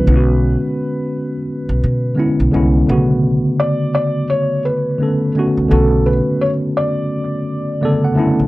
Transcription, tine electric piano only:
X:1
M:4/4
L:1/16
Q:"Swing 16ths" 1/4=85
K:Bdor
V:1 name="Tine electric piano"
z16 | z16 | z12 d f a2 |]
V:2 name="Tine electric piano"
[D,G,B,CEF]6 z6 [D,G,B,CE]2 [D,G,B,CE]2 | [C,D,A,B,F]6 z6 [D,A,B,CA]2 [D,A,B,CF]2 | [D,A,B,CF]6 z6 [C,D,A,B,A]2 [D,A,B,CE]2 |]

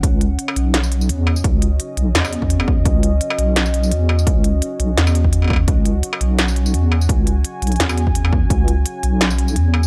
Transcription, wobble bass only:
X:1
M:4/4
L:1/8
Q:"Swing 16ths" 1/4=170
K:C#m
V:1 name="Wobble bass" clef=bass
C,,2 z B,,,3 E,,2 | C,,2 z B,,, E,,4 | C,,2 z B,,,3 E,,2 | C,,2 z B,,, E,,4 |
C,,2 z B,,,3 E,,2 | C,,2 z B,,, E,,4 | C,,2 z B,,,3 E,,2 |]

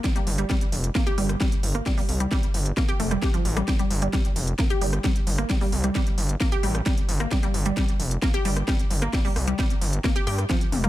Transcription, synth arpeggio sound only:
X:1
M:4/4
L:1/16
Q:1/4=132
K:Gm
V:1 name="Synth arpeggio sound" clef=bass
G, G, z G, G, z3 B, G G, z G, z2 B, | G, G, z G, G, z3 B, G A, G, G F, z G, | G, G, z G, G, z3 B, G G, z G, z2 B, | G, G, z G, G, z3 B, G G, z G, z2 B, |
G, G, z G, G, z3 B, G G, z G, z2 B, | G, G, z G, G, z3 B, G G z F, z2 B, |]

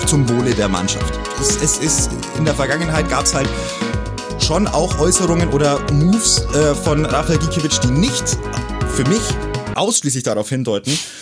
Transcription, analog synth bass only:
X:1
M:4/4
L:1/16
Q:1/4=123
K:G#dor
V:1 name="Analog synth bass" clef=bass
G,,, G,,, z G,,, G,,, G,,, z G,,, D,, G,,, z G,,, G,,, G,,, z G,,, | A,,, A,,, z A,,, A,,, A,,, z A,,, E,, A,,, z A,,, A,, A,,, z A,, | G,,, G,,, z G,,, G,,, G,,, z G,,, D,, G,,, z G,,, G,,, G,,, z G,,, | F,,, F,,, z F,,, F,,, F,,, z F,,, C,, F,,, z F,,, F,,, F,,, z F,,, |
G,,, G,,, z G,,, G,,, G,,, z G,,, D,, G,,, z G,,, G,,, G,,, z G,,, |]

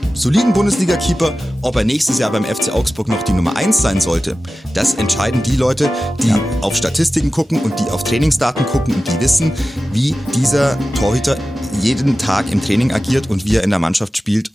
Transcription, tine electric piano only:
X:1
M:4/4
L:1/16
Q:1/4=88
K:Ddor
V:1 name="Tine electric piano"
z2 [A,CEF] z2 [A,CEF] z2 [EF] z3 [EG] [A,CEG]2 z | z2 [A,CEF] z2 [A,CEG] z2 [EF] z3 [EF] [A,CEG]2 z | z2 [A,B,DF] z2 [A,B,DE] z2 [DF] z3 [DF] [A,B,DF]2 z | z2 [A,B,DG] z2 [A,B,DF] z2 [DF] z3 [DG] [A,B,DF]2 z |
[A,CEF]16 |]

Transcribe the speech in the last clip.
soliden Bundesliga-Keeper, ob er nächstes Jahr beim FC Augsburg noch die Nummer eins sein sollte, das entscheiden die Leute, die ja. auf Statistiken gucken und die auf Trainingsdaten gucken und die wissen, wie dieser Torhüter jeden Tag im Training agiert und wie er in der Mannschaft spielt